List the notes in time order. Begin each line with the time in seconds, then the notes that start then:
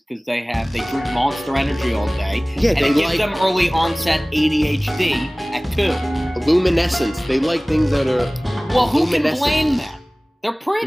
0.54 F#1, kick, closed hi-hat, long guiro
0.79 C#4 F#4 A4 F#5, cross-stick, closed hi-hat
0.88 F#5
0.92 C#4 F#4 A4 F#5, closed hi-hat
1.01 F#5, kick, closed hi-hat, short guiro
1.08 F#5
1.15 F#5
1.29 C#4 F#4 B4 D5, closed hi-hat, short guiro
1.43 closed hi-hat
1.55 C#2 C#5, kick, closed hi-hat, long guiro
1.68 C#4 F#4 A4
1.81 C#5, cross-stick, closed hi-hat, short guiro
1.94 C#4 F#4 A4, closed hi-hat
2.07 C#5, kick, closed hi-hat, short guiro
2.31 C#4 F#4 A4, closed hi-hat
2.46 closed hi-hat
2.57 A1, kick, closed hi-hat, long guiro
2.82 C#4 E4 A4 E5, cross-stick, closed hi-hat
2.95 C#4 E4 A4, closed hi-hat
3.09 kick, closed hi-hat, short guiro
3.32 C#4 E4 A4 D5, closed hi-hat, short guiro
3.48 closed hi-hat
3.59 E2 C#5, kick, closed hi-hat, long guiro
3.73 C#4 E4 B4
3.84 C#5, cross-stick, closed hi-hat, short guiro
3.98 C#4 E4 A4, closed hi-hat
4.10 C#5, kick, closed hi-hat, short guiro
4.35 C#4 E4 A4, closed hi-hat
4.49 closed hi-hat
4.62 G#1, kick, closed hi-hat, long guiro
4.87 C4 D#4 G#4 F#5, cross-stick, closed hi-hat
5.00 C4 D#4 G#4, closed hi-hat
5.12 A#5, kick, closed hi-hat, short guiro
5.38 C4 D#4 G#4 G#5, closed hi-hat, short guiro
5.52 closed hi-hat
5.64 D#2, kick, closed hi-hat, long guiro
5.77 C4 D#4 G#4
5.89 F#5, cross-stick, closed hi-hat, short guiro
5.97 F#5
6.01 C4 D#4 G#4 F#5, closed hi-hat
6.11 F#5
6.15 kick, closed hi-hat, short guiro
6.19 F#5
6.27 F#5
6.39 C4 D#4 G#4, closed hi-hat
6.54 closed hi-hat
6.66 C#2, kick, closed hi-hat, long guiro
6.91 C#4 F4 G#4 F5, cross-stick, closed hi-hat
7.03 C#4 F4 B4, closed hi-hat
7.17 kick, closed hi-hat, short guiro
7.30 cross-stick
7.41 C#4 F4 B4 C#5, closed hi-hat, short guiro
7.56 cross-stick, closed hi-hat
7.68 G#1 B4, kick, closed hi-hat, long guiro
7.80 C#4 F4 B4
7.92 C#3 C#5, cross-stick, closed hi-hat, short guiro
8.05 C#4 F4 G#4, closed hi-hat
8.19 B2 F5, kick, closed hi-hat, short guiro
8.43 G#2 C#4 F4 G#4, snare
8.57 floor tom
8.69 F#1 C#4 F#4 A4 A5, kick, snare, long guiro
9.46 F#1 C#4 F#4 A4 A5, kick, crash, long guiro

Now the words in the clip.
because they have they drink Monster Energy all day. Yeah, they gives like them early onset ADHD at two. Luminescence. They like things that are well. Who can blame them? They're pretty.